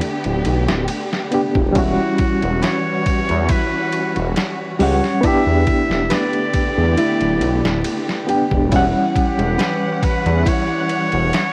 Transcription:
Already playing: string section D3 A3 B3 G4, reed electric piano B3 D4 G4
0.01 ride
0.24 detuned saw bass D1, ride
0.45 detuned saw bass B1, ride
0.68 detuned saw bass D1, snare
0.88 ride
1.13 snare
1.31 reed electric piano B3 D4 G4, ride
1.55 detuned saw bass E1, kick
1.72 detuned saw bass E1, string section E3 G3 C#4 F#4, reed electric piano G3 C#4, nylon-string guitar E4, kick, ride
1.78 reed electric piano F#4, muted trumpet F#4
2.18 kick, ride
2.42 detuned saw bass E1, ride
2.61 nylon-string guitar B4, muted trumpet C#5, snare, ride
3.06 kick, ride
3.29 detuned saw bass E2, ride
3.49 nylon-string guitar E4, muted trumpet B4, kick, ride
3.92 ride
4.16 detuned saw bass E1, ride
4.36 snare, ride
4.79 detuned saw bass C#2, reed electric piano G3 C#4 F#5, nylon-string guitar G4, muted trumpet C#5, open hi-hat
5.04 snare
5.21 string section D3 A3 B3 G4, reed electric piano B3 D4, nylon-string guitar E4, kick, ride
5.25 reed electric piano G4, muted trumpet E5
5.47 detuned saw bass E2
5.67 kick, ride
5.90 detuned saw bass E1, snare
6.10 nylon-string guitar B4, muted trumpet D5, snare, ride
6.33 ride
6.54 kick, ride
6.77 detuned saw bass E2
6.98 nylon-string guitar E4, ride
7.21 detuned saw bass D1, ride
7.41 detuned saw bass B1, ride
7.64 detuned saw bass D1, snare
7.84 ride
8.09 snare
8.27 reed electric piano B3 D4 G4, nylon-string guitar G4, ride
8.51 detuned saw bass E1, kick
8.69 detuned saw bass E1, string section E3 G3 C#4 F#5, reed electric piano G3 C#4, nylon-string guitar E4, kick, ride
8.76 reed electric piano F#5
9.16 muted trumpet G4, kick, ride
9.38 detuned saw bass E1, ride
9.58 nylon-string guitar B4, snare, ride
10.03 muted trumpet B4, kick, ride
10.26 detuned saw bass E2, ride
10.45 nylon-string guitar E4, muted trumpet C#5, kick, ride
10.89 ride
11.12 detuned saw bass E1, ride
11.33 snare, ride

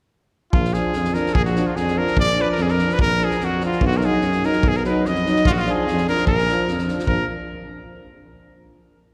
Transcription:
0.52 tuba A#1, trumpet F4, kick
0.65 snare
0.72 trombone F3, euphonium D4, trumpet G#4, snare
0.93 tuba F2, snare
1.04 snare
1.12 trombone F3, euphonium D4, trumpet A#4, snare
1.26 snare
1.34 tuba A#1, trumpet G#4, kick
1.45 trumpet F#4, snare
1.53 trombone F3, euphonium D4, snare
1.66 trumpet F4
1.76 tuba F2, trumpet G#4, snare
1.87 snare
1.95 trombone F3, euphonium D4, trumpet A#4
2.07 snare
2.16 tuba A#1, trumpet D5, kick
2.26 snare
2.36 trombone F3, euphonium D4, snare
2.41 trumpet B4
2.52 trumpet A#4
2.56 tuba F2, snare
2.62 trumpet G#4
2.68 trumpet A#4, snare
2.78 trombone F3, euphonium D4, snare
2.89 trumpet B4, snare
2.99 tuba A#1, trumpet A#4, kick
3.09 snare
3.18 trombone F3, euphonium D4, snare
3.24 trumpet G#4
3.30 snare
3.40 tuba F2, snare
3.44 trumpet F#4
3.59 trombone F3, euphonium D4, snare
3.66 trumpet F4
3.72 snare
3.80 tuba B1, kick
3.87 trumpet F#4
3.92 snare
3.97 trombone F#3, trumpet A#4, snare
4.01 euphonium D#4, trumpet G#4
4.21 tuba F#2, snare
4.32 snare
4.42 trombone F#3, euphonium D#4, snare
4.46 trumpet A#4
4.52 snare
4.63 tuba B1, kick
4.68 trumpet G#4
4.74 trumpet A#4, snare
4.83 trombone F#3, euphonium D#4, trumpet B4, snare
5.05 tuba F2, trumpet D#5, snare
5.15 snare
5.26 trombone F#3, euphonium D#4, snare
5.36 snare
5.45 tuba A#1, trumpet F4, kick
5.50 trumpet F#4
5.56 trumpet F4, snare
5.66 trombone F3, euphonium D4, snare
5.71 trumpet G#4
5.86 tuba F2, snare
5.97 snare
6.07 trombone F3, euphonium D4, trumpet A#4, snare
6.17 snare
6.26 tuba A#1, trumpet A#4, kick
6.38 snare
6.47 trombone F3, euphonium D4, snare
6.68 tuba F2, snare
6.78 snare
6.88 trombone F3, euphonium D4, snare
6.99 snare
7.06 tuba A#1, trombone F3, euphonium D4, trumpet A#4, kick

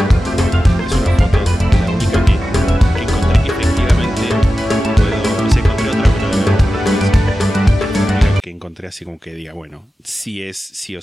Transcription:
0.10 analog synth bass F2, analog synth pad A3 C4 F4 C5 E5, clean electric guitar F4, kick, closed hi-hat, ride
0.25 clean electric guitar G4, open hi-hat
0.38 analog synth bass F1, clean electric guitar A4, open hi-hat, cowbell
0.52 analog synth bass F1, analog synth pad A3 C4 F4 C5, clean electric guitar F5, closed hi-hat
0.65 analog synth bass F2, clean electric guitar G4, kick, snare, closed hi-hat, ride
0.79 clean electric guitar C5, cross-stick
0.92 analog synth bass F1, analog synth pad A3 C4 F4 D5, clean electric guitar C4, open hi-hat, cowbell
1.06 analog synth bass F1, clean electric guitar E4, closed hi-hat
1.19 analog synth bass F2, clean electric guitar F5, kick, closed hi-hat, ride
1.33 analog synth pad A3 C4 E4 F4 D5, clean electric guitar G4, kick, closed hi-hat, cowbell
1.45 analog synth bass F1, analog synth pad F3 A3 C4, clean electric guitar B4, cross-stick, open hi-hat
1.60 analog synth bass F1, clean electric guitar E4, closed hi-hat
1.72 analog synth bass F2, clean electric guitar G4, kick, snare, closed hi-hat, ride, cowbell
1.87 analog synth pad A3 C4 E4 F4 C5, clean electric guitar C5, closed hi-hat
2.00 analog synth bass F1, analog synth pad A3 C4 E4 F4 C5, clean electric guitar C4, open hi-hat
2.14 analog synth bass F1, clean electric guitar F4, closed hi-hat, cowbell
2.27 analog synth bass E2, analog synth pad G3 C#4 E4 F#4 B4, clean electric guitar E4, kick, closed hi-hat, ride
2.42 clean electric guitar F#4
2.54 analog synth bass E1, clean electric guitar G4, open hi-hat, cowbell
2.68 analog synth bass E1, analog synth pad G3 C#4 E4 B4 F#5, clean electric guitar E5, closed hi-hat
2.81 analog synth bass E2, clean electric guitar F#4, kick, snare, closed hi-hat, ride
2.95 clean electric guitar B4, cross-stick
3.08 analog synth bass E1, analog synth pad G3 C#4 E4 C#5 F#5, clean electric guitar B3, open hi-hat, cowbell
3.22 analog synth bass E1, clean electric guitar C#4, closed hi-hat
3.35 analog synth bass E2, clean electric guitar E5, kick, closed hi-hat, ride
3.49 analog synth pad G3 C#4 E4 F#4 C#5, clean electric guitar F#4, closed hi-hat, cowbell
3.62 analog synth bass E1, clean electric guitar A4, cross-stick, open hi-hat
3.77 analog synth bass E1, clean electric guitar C#4, closed hi-hat
3.89 analog synth bass E2, analog synth pad G3 C#4 E4 F#4 B4, clean electric guitar F#4, kick, snare, closed hi-hat, ride, cowbell
4.03 clean electric guitar B4, closed hi-hat
4.16 analog synth bass A2, analog synth pad A3 C#4 E4 G4 C#5, clean electric guitar E4, open hi-hat
4.30 analog synth bass A2, clean electric guitar A4, closed hi-hat, cowbell
4.43 analog synth bass A1, analog synth pad A3 C#4 E4 G4 C#5, clean electric guitar A4, kick, closed hi-hat, ride
4.58 clean electric guitar B4, open hi-hat
4.70 analog synth bass A2, clean electric guitar C#5, open hi-hat, cowbell
4.84 analog synth bass A2, analog synth pad A3 C#4 E4 G4 C#5, clean electric guitar A5, closed hi-hat
4.97 analog synth bass A1, clean electric guitar B4, kick, snare, closed hi-hat, ride
5.12 clean electric guitar E5, cross-stick
5.24 analog synth bass A2, analog synth pad A3 C#4 E4 G4 E5, clean electric guitar E4, open hi-hat, cowbell
5.38 analog synth bass A2, clean electric guitar G4, closed hi-hat
5.51 analog synth bass A1, clean electric guitar A5, kick, closed hi-hat, ride
5.65 analog synth pad A3 C#4 E4 G4 E5, clean electric guitar B4, kick, closed hi-hat, cowbell
5.78 analog synth bass A2, clean electric guitar C#5, cross-stick, open hi-hat
5.92 analog synth bass A2, clean electric guitar G4, closed hi-hat
6.05 analog synth bass A1, analog synth pad A3 C#4 E4 G4 C#5, clean electric guitar B4, kick, snare, closed hi-hat, ride, cowbell
6.19 clean electric guitar E5, closed hi-hat
6.32 analog synth bass G2, analog synth pad A3 D4 F#4 G4 B4, clean electric guitar D4, open hi-hat
6.47 analog synth bass G2, clean electric guitar G4, closed hi-hat, cowbell
6.59 analog synth bass G1, analog synth pad A3 D4 G4 B4 F#5, clean electric guitar G4, kick, closed hi-hat, ride
6.74 clean electric guitar A4
6.86 analog synth bass G2, clean electric guitar B4, open hi-hat, cowbell
7.00 analog synth bass G2, analog synth pad A3 D4 G4 B4, clean electric guitar G5, closed hi-hat
7.13 analog synth bass G1, clean electric guitar A4, kick, snare, closed hi-hat, ride
7.27 clean electric guitar D5, cross-stick
7.40 analog synth bass G2, analog synth pad A3 D4 G4 D5, clean electric guitar D4, open hi-hat, cowbell
7.54 analog synth bass G2, clean electric guitar F#4, closed hi-hat
7.67 analog synth bass G1, clean electric guitar G5, kick, closed hi-hat, ride
7.81 analog synth pad G3 A3 D4 D5, clean electric guitar A4, closed hi-hat, cowbell
7.94 analog synth bass G2, clean electric guitar C#5, cross-stick, open hi-hat
8.09 analog synth bass G2, clean electric guitar F#4, closed hi-hat
8.21 analog synth bass G1, analog synth pad A3 D4 F#4 G4 B4, clean electric guitar A4, kick, snare, closed hi-hat, ride, cowbell
8.36 clean electric guitar D5, closed hi-hat

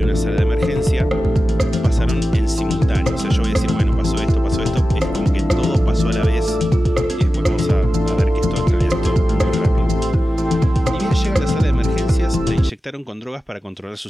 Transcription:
Already playing: 808-style bass A1
0.03 kalimba A3, low conga
0.13 tonewheel organ D4 E4 F4 A4, high conga
0.38 kalimba A4, kick
0.62 808-style bass E1, kalimba A4, cross-stick, high conga
0.76 kalimba A4, low conga
0.87 kalimba A4, kick
1.00 kalimba D4, kick, mid tom
1.11 kalimba A3, tonewheel organ C4 E4 G4 A4, cross-stick, high conga
1.25 808-style bass A1, kalimba A3
1.36 kalimba A3, analog synth pad A4 G5 C6 E6, kick, high conga, maracas
1.49 kalimba A3, closed hi-hat, mid tom
1.60 808-style bass A1, kalimba C4, cross-stick, maracas
1.73 kalimba A3, closed hi-hat, high conga, maracas
1.85 808-style bass A1, kalimba E4, kick, maracas
1.98 kalimba E3, low conga
2.09 tonewheel organ C4 E4 G4 A4, high conga, maracas
2.22 closed hi-hat, maracas
2.33 kalimba E4, kick, maracas
2.58 kalimba E3, tonewheel organ C4 E4 G4 A4, maracas
2.70 closed hi-hat, high conga, maracas
2.82 kalimba C4, kick, low conga, maracas
2.95 kick, closed hi-hat
3.06 cross-stick, low conga, maracas
3.19 kalimba G3, closed hi-hat, maracas
3.31 kalimba A3, kick, high conga, maracas
3.44 kalimba A3, closed hi-hat
3.55 808-style bass A1, kalimba C4, cross-stick, maracas
3.68 kalimba A3, closed hi-hat, high conga, low conga, maracas
3.80 808-style bass A1, kalimba E4, kick, maracas
3.92 kalimba E3, low conga
4.04 tonewheel organ C4 E4 G4 A4, high conga, maracas
4.17 closed hi-hat, maracas
4.28 kalimba E4, kick, maracas
4.52 808-style bass E1, kalimba E3, high conga, maracas
4.65 closed hi-hat, low conga, maracas
4.77 kalimba C4, kick, maracas
4.90 kick, closed hi-hat, mid tom
5.01 tonewheel organ D4 E4 F4 A4, cross-stick, high conga, maracas
5.15 kalimba G3, closed hi-hat, maracas
5.25 kalimba D4, analog synth pad A4 D6 E6, kick, high conga, maracas
5.39 kalimba D4, closed hi-hat, mid tom
5.50 808-style bass A1, kalimba F4, cross-stick, maracas
5.63 kalimba D4, closed hi-hat, high conga, maracas
5.74 808-style bass A1, kalimba A4, kick, maracas
5.87 kalimba A3, low conga
5.99 tonewheel organ D4 E4 F4 A4, high conga, maracas
6.12 closed hi-hat, maracas
6.23 kalimba A4, kick, maracas
6.48 kalimba A3, tonewheel organ D4 E4 F4 A4, maracas
6.61 closed hi-hat, high conga, maracas
6.72 kalimba F4, kick, low conga, maracas
6.85 kick, closed hi-hat
6.97 cross-stick, low conga, maracas
7.10 kalimba C4, closed hi-hat, maracas
7.21 kalimba D4, analog synth pad C6, kick, high conga, maracas
7.34 kalimba D4, closed hi-hat, mid tom
7.45 808-style bass A1, kalimba F4, cross-stick, maracas
7.58 kalimba D4, closed hi-hat, high conga, low conga, maracas
7.70 808-style bass A1, kalimba A4, kick, maracas
7.83 kalimba A3, low conga
7.94 tonewheel organ D4 E4 F4 A4, high conga, maracas
8.07 closed hi-hat, maracas
8.18 kalimba A4, kick, maracas
8.43 808-style bass E1, kalimba A3, high conga, maracas
8.56 closed hi-hat, low conga, maracas
8.67 808-style bass E1, kalimba F4, kick, maracas
8.81 kick, closed hi-hat, mid tom
8.90 808-style bass A1, tonewheel organ C4 E4 G4 A4, cross-stick, high conga, maracas
9.05 808-style bass A1, kalimba C4, closed hi-hat, maracas
9.16 kalimba A3, analog synth pad G5, kick, high conga, maracas
9.29 kalimba A3, closed hi-hat, mid tom
9.40 808-style bass A1, kalimba C4, cross-stick, maracas
9.53 kalimba A3, closed hi-hat, high conga, maracas
9.65 808-style bass A1, kalimba E4, kick, maracas
9.78 kalimba E3, low conga
9.89 tonewheel organ C4 E4 G4 A4, high conga, maracas
10.02 closed hi-hat, maracas
10.13 kalimba E4, kick, maracas
10.38 kalimba E3, tonewheel organ C4 E4 G4 A4, maracas
10.51 closed hi-hat, high conga, maracas
10.62 kalimba C4, kick, low conga, maracas
10.76 kick, closed hi-hat
10.86 cross-stick, low conga, maracas
11.00 kalimba G3, closed hi-hat, maracas
11.10 kalimba A3, kick, high conga, maracas
11.24 kalimba A3, closed hi-hat
11.36 808-style bass A1, kalimba C4, cross-stick, maracas
11.48 kalimba A3, closed hi-hat, high conga, low conga, maracas
11.60 808-style bass A1, kalimba E4, kick, maracas
11.73 kalimba E3, low conga
11.83 tonewheel organ C4 E4 G4 A4, high conga, maracas
11.98 closed hi-hat, maracas
12.09 kalimba E4, kick, maracas
12.33 808-style bass E1, kalimba E3, high conga, maracas
12.46 closed hi-hat, low conga, maracas
12.58 kalimba C4, kick, maracas

